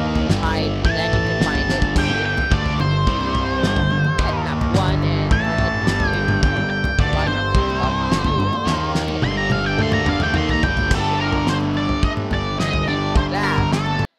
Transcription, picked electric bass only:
Already playing: D#2
0.29 G1
0.85 A1
1.40 G1
1.96 G1
2.10 G1
2.52 D2
2.80 G1
3.07 C2
3.64 G1
3.78 G1
3.92 G1
4.06 muted picked electric bass stroke
4.19 D#2
4.76 G1
5.31 A1
5.87 G1
6.43 G1
6.58 G1
6.99 D2
7.26 G1
7.55 C2
8.11 G1
8.25 G1
8.39 G1
8.53 muted picked electric bass stroke
8.67 D#2
9.23 G1
9.80 D2
10.08 G1
10.22 D2
10.37 D#2
10.64 G1
10.91 G1
12.32 G1
12.59 G1
12.88 G1
13.16 G1

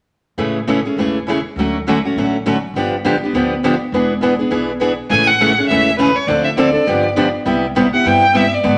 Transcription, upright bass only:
0.38 A1
0.96 E1
1.56 D2
2.16 A1
2.74 G1
3.33 D2
3.92 E1
4.51 B1
5.10 A1
5.69 E1
6.27 D2
6.87 G1
7.46 C2
8.06 G2
8.64 G#1

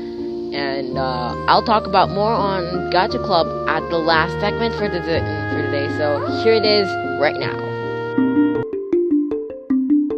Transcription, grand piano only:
Already playing: A#1 A#3 D4 F4
0.17 A#3 D4 F4
0.55 A#3 D4 F4
0.92 D#2
1.30 A#3 D#4 G4
1.66 A#3 D#4 G4
2.02 D#2
2.37 C4 F4 G#4
2.73 C4 F4 G#4
3.09 D2
3.45 A#3 F4 G#4
3.78 A#3 F4 G#4
4.13 D#2
4.48 A#3 D#4 G4
4.82 A#3 D#4 G4
5.15 G#2
5.51 C4 F4 G#4
5.89 C4 F4 G#4
6.28 C4 F4 G#4
6.64 C4 F4 G#4
7.04 C4 F4 G#4
7.42 A#2
7.82 A#3 D#4 G4
8.20 A#3 D#4 G4
8.56 A#2

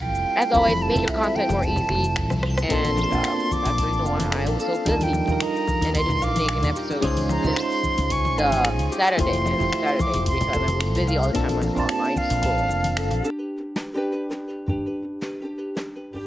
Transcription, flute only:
0.01 G5
0.55 B5
0.82 A5
1.09 E5
1.36 G5
1.64 A5
2.71 C6
3.52 D6
4.61 F5
4.88 A5
5.03 G5
5.43 A#5
5.97 C6
6.24 D6
7.31 A#5
7.58 C6
8.12 C#6
8.39 G#5
9.21 C6
10.01 D6
10.28 C6
11.90 A5
12.17 F5

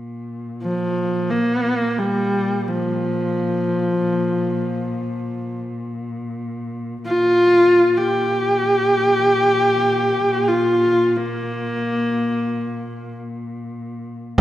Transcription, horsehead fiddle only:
0.62 F3
1.30 A#3
1.99 G3
2.67 F3
7.05 F4
7.97 G4
10.48 F4
11.16 A#3

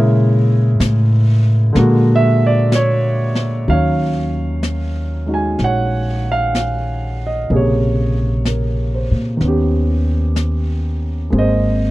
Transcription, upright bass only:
Already playing: A#2
0.80 A2
1.75 A#2
3.68 D#2
5.59 A#1
7.50 A#1
9.11 A#2
9.41 D#2
11.32 G#1

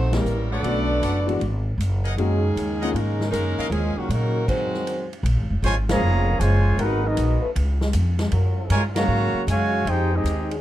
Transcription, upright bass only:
Already playing: A#1
0.24 A1
0.63 B1
1.01 F#1
1.40 G#1
1.78 F#1
2.16 F#2
2.55 D#2
2.94 G#2
3.32 F#2
3.58 muted upright bass stroke
3.70 D#2
3.96 muted upright bass stroke
4.09 A#2
5.23 A#1
5.37 G#1
5.50 F1
5.62 G#1
6.01 F1
6.40 F#1
6.77 G#1
7.17 A#1
7.56 C#2
7.94 F2
8.32 F#2
8.70 G2
9.08 G#2
9.34 muted upright bass stroke
9.47 F#2
9.85 F2
10.24 D#2

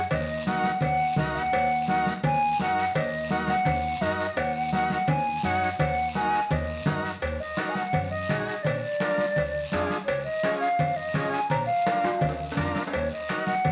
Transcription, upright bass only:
0.11 D#2
0.82 D#2
1.17 C#2
1.35 D#2
1.52 D#2
2.23 D#2
2.59 F#2
2.95 D#2
3.66 D#2
4.01 F#2
4.36 D#2
5.08 D#2
5.44 F#2
5.79 D#2
6.50 D#2
6.86 F#2
7.22 D#2
7.94 F#2
8.30 A#1
8.65 A#1
9.37 D2
9.73 F2
10.08 C#2
10.79 F2
11.15 G#1
11.50 A#1
12.22 D2
12.58 F2
12.94 D#2
13.65 F#2

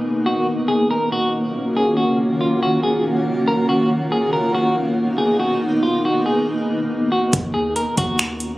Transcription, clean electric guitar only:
0.26 F#4
0.68 G#4
0.91 A#4
1.12 F#4
1.77 G#4
1.97 F#4
2.41 F4
2.63 F#4
2.83 G#4
3.48 A#4
3.69 F#4
4.12 G#4
4.33 A#4
4.55 F#4
5.18 G#4
5.40 F#4
5.83 F4
6.05 F#4
6.26 G#4
7.12 F#4
7.54 G#4
7.76 A#4
7.98 F#4

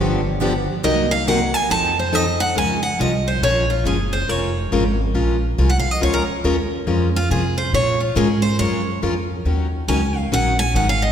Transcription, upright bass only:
Already playing: G1
0.84 C2
1.70 F2
2.55 C#2
2.99 C2
3.41 A#1
3.84 F#1
4.29 F1
4.72 G#1
5.14 A#1
5.58 C2
5.85 muted upright bass stroke
6.01 C#2
6.28 muted upright bass stroke
6.44 D#2
6.87 F2
7.30 C3
7.73 A#2
8.16 G#2
8.59 F#2
9.02 F2
9.45 D#2
9.88 C#2
10.32 A#1
10.74 G#1

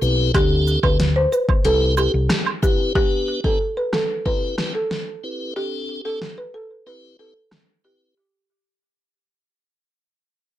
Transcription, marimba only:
0.35 G4
0.84 B4
1.16 C5
1.32 B4
1.65 A4
1.98 G4
2.63 G4
2.95 G4
3.45 A4
3.77 B4
3.93 A4
4.26 B4
4.75 A4
5.56 G4
6.05 A4
6.38 B4
6.54 A4
6.87 B4
7.19 A4
7.85 G4

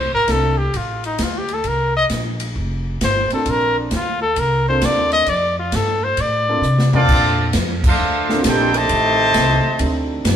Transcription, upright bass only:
Already playing: C2
0.13 A1
0.28 C2
0.74 A1
1.19 D2
1.64 C2
2.10 A#1
2.55 F1
3.01 G1
3.31 muted upright bass stroke
3.46 A#1
3.91 D2
4.37 C2
4.82 D#2
5.27 F2
5.72 G2
6.18 A2
6.62 C3
7.09 A#2
7.54 F2
7.98 D2
8.45 A#1
8.90 A1
9.35 C2
9.80 D2
10.24 F#2

